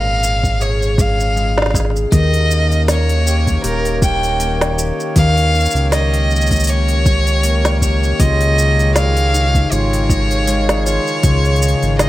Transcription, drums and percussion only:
0.23 shaker
0.43 kick, shaker
0.61 shaker
0.82 shaker
0.98 kick, shaker
1.20 shaker
1.37 shaker
1.58 snare
1.62 snare
1.66 snare
1.70 kick, snare
1.75 snare, shaker
1.80 snare
1.85 snare
1.90 snare
1.96 shaker
2.12 kick, open hi-hat, shaker
2.33 open hi-hat
2.51 shaker
2.71 open hi-hat, shaker
2.88 snare, open hi-hat, shaker
3.09 open hi-hat
3.27 shaker
3.47 kick, open hi-hat, shaker
3.64 open hi-hat, shaker
3.85 open hi-hat, shaker
4.02 kick, shaker
4.23 open hi-hat, shaker
4.40 open hi-hat, shaker
4.61 snare, open hi-hat
4.79 shaker
5.00 shaker
5.16 kick, open hi-hat, shaker
5.37 open hi-hat
5.55 shaker
5.60 shaker
5.65 shaker
5.71 shaker
5.75 open hi-hat, shaker
5.92 snare, open hi-hat, shaker
6.14 open hi-hat
6.31 shaker
6.36 shaker
6.41 shaker
6.47 shaker
6.51 kick, open hi-hat, shaker
6.56 shaker
6.60 shaker
6.64 open hi-hat, shaker
6.68 shaker
6.88 open hi-hat, shaker
7.06 kick, shaker
7.27 open hi-hat, shaker
7.43 open hi-hat, shaker
7.65 snare, open hi-hat
7.82 kick, shaker
8.04 shaker
8.20 kick, open hi-hat, shaker
8.41 open hi-hat
8.58 shaker
8.79 open hi-hat, shaker
8.96 snare, open hi-hat, shaker
9.17 open hi-hat
9.34 shaker
9.55 kick, open hi-hat, shaker
9.72 open hi-hat, shaker
9.93 open hi-hat, shaker
10.10 kick, shaker
10.31 open hi-hat, shaker
10.47 open hi-hat, shaker
10.69 snare, open hi-hat
10.86 shaker
11.07 shaker
11.23 kick, open hi-hat, shaker
11.45 open hi-hat, shaker
11.56 open hi-hat
11.62 shaker
11.68 open hi-hat
11.82 open hi-hat, shaker
11.99 snare, open hi-hat, shaker

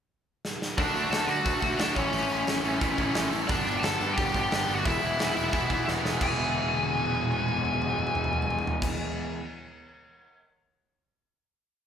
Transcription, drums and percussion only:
0.45 snare
0.62 snare
0.78 kick, open hi-hat
0.95 open hi-hat
1.12 snare, open hi-hat
1.29 open hi-hat
1.46 kick, open hi-hat
1.62 kick, open hi-hat
1.79 snare, open hi-hat
1.96 kick, open hi-hat
2.13 open hi-hat
2.30 open hi-hat
2.47 snare, open hi-hat
2.65 open hi-hat
2.81 kick, open hi-hat
2.98 kick, open hi-hat
3.14 snare, open hi-hat
3.33 open hi-hat
3.49 kick, open hi-hat
3.67 open hi-hat
3.83 snare, open hi-hat
4.01 open hi-hat
4.18 kick, open hi-hat
4.34 kick, open hi-hat
4.51 snare, open hi-hat
4.68 open hi-hat
4.85 kick, open hi-hat
5.03 open hi-hat
5.19 snare, open hi-hat
5.37 open hi-hat
5.53 kick, open hi-hat
5.70 kick, open hi-hat
5.88 snare
6.05 snare
6.21 kick, crash
6.38 high tom
6.46 high tom
6.55 high tom
6.62 high tom
6.71 high tom
6.80 high tom
6.89 high tom
6.97 mid tom
7.06 mid tom
7.15 mid tom
7.24 mid tom
7.32 mid tom
7.40 mid tom
7.48 mid tom
7.57 mid tom
7.65 mid tom
7.73 mid tom
7.82 mid tom
7.90 mid tom
7.99 mid tom
8.07 mid tom
8.15 floor tom
8.24 floor tom
8.33 floor tom
8.42 floor tom
8.50 floor tom
8.59 floor tom
8.67 floor tom
8.82 kick, crash

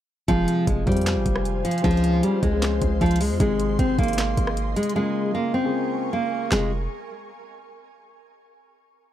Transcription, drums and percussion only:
0.28 kick, closed hi-hat
0.48 closed hi-hat
0.67 kick, closed hi-hat
0.87 kick, closed hi-hat
0.92 closed hi-hat
0.97 closed hi-hat
1.01 closed hi-hat
1.06 snare, clap, closed hi-hat
1.26 kick, closed hi-hat
1.36 cross-stick
1.45 closed hi-hat
1.65 closed hi-hat
1.71 closed hi-hat
1.78 closed hi-hat
1.84 kick, closed hi-hat
1.91 closed hi-hat
1.97 closed hi-hat
2.04 closed hi-hat
2.23 closed hi-hat
2.43 kick, closed hi-hat
2.62 snare, clap, closed hi-hat
2.82 kick, closed hi-hat
3.01 kick, closed hi-hat
3.06 closed hi-hat
3.11 closed hi-hat
3.16 closed hi-hat
3.21 open hi-hat
3.40 kick, closed hi-hat
3.60 closed hi-hat
3.79 kick, closed hi-hat
3.99 kick, closed hi-hat
4.03 closed hi-hat
4.08 closed hi-hat
4.13 closed hi-hat
4.18 snare, clap, closed hi-hat
4.37 kick, closed hi-hat
4.47 cross-stick
4.57 closed hi-hat
4.76 closed hi-hat
4.83 closed hi-hat
4.89 closed hi-hat
6.52 snare, clap

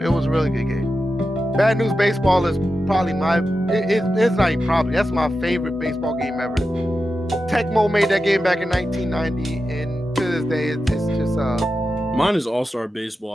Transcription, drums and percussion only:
6.57 kick, closed hi-hat
7.30 closed hi-hat
8.01 cross-stick, closed hi-hat
8.73 kick, closed hi-hat
9.45 closed hi-hat
10.16 cross-stick, closed hi-hat
10.87 kick, closed hi-hat
11.58 closed hi-hat

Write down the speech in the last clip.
It was a really good game. Bad News Baseball is probably my. It, it, it's not even probably. That's my favorite baseball game ever. Tecmo made that game back in 1990, and to this day, it's, it's just uh. Mine is All Star Baseball.